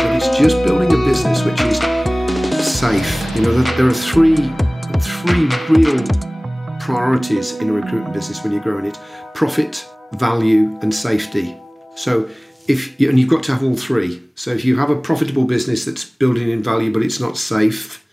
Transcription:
Already playing: B1 B2 D#3 F#3 B3 E4 B4 F#5 D#6
0.21 B3 C4, closed hi-hat
0.33 closed hi-hat
0.44 B1 F#3 B3, closed hi-hat
0.67 D#3, closed hi-hat
0.90 B1 B2 F#4, closed hi-hat
1.13 D#3, closed hi-hat
1.25 B2 E4
1.36 F#3 D#4, closed hi-hat
1.59 B1 B3 D#4, clap, closed hi-hat
1.65 closed hi-hat
1.71 closed hi-hat
1.77 closed hi-hat
1.82 E4 B4, clap, closed hi-hat
2.06 B1 B3 F#4, closed hi-hat
2.28 F#3, snare, closed hi-hat
2.36 snare
2.44 snare
2.52 D#3 D#4, snare, closed hi-hat, open hi-hat
2.59 snare
2.67 snare, closed hi-hat
2.75 E1 B2 E4 B4 G5, closed hi-hat, downlifter
2.98 E3, closed hi-hat
3.09 E1
3.21 G3, closed hi-hat
3.29 B1, closed hi-hat
3.36 closed hi-hat
3.44 E2 B3, closed hi-hat
3.67 B4, clap, closed hi-hat
3.90 B3, closed hi-hat
4.02 closed hi-hat
4.13 E1 G3, closed hi-hat
4.37 E3, closed hi-hat
4.48 D#1
4.59 B2, kick, closed hi-hat
4.83 E3, closed hi-hat
4.94 kick
5.05 G3, closed hi-hat
5.29 B3, kick, clap, closed hi-hat
5.52 B4, clap, closed hi-hat
5.75 B3, kick, closed hi-hat
5.83 clap, closed hi-hat
5.90 closed hi-hat
5.98 G3, closed hi-hat
6.06 kick, closed hi-hat
6.13 closed hi-hat
6.21 E3, closed hi-hat
6.44 B2 D#4 F#5
6.67 D#3
6.90 F#3
7.13 B3
7.36 B4
7.60 B3
7.82 F#3
8.06 D#3
10.13 E4 B4 G5

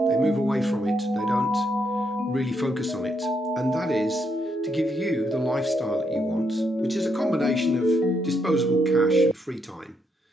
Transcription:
Already playing: C4 A#4 E5
0.22 G#3
0.54 B4
0.86 F#5
1.19 B5
1.51 F#5
1.85 B4
2.19 B3
2.54 A4
2.88 D#5
3.22 A5
3.56 D#5
3.91 A4
4.23 E4
4.46 G#4
4.67 C#5
4.89 G#4
5.09 C#5
5.31 D#5
5.53 C#5
5.74 B4
5.95 C#5
6.16 A3
6.37 E4
6.58 C#5
6.79 F#4
6.99 C#5
7.19 D#5
7.40 B3
7.60 E4
7.80 E4 A4
8.02 F#3
8.25 C#4
8.46 A#4
8.68 D#4
8.89 A#4
9.11 C5

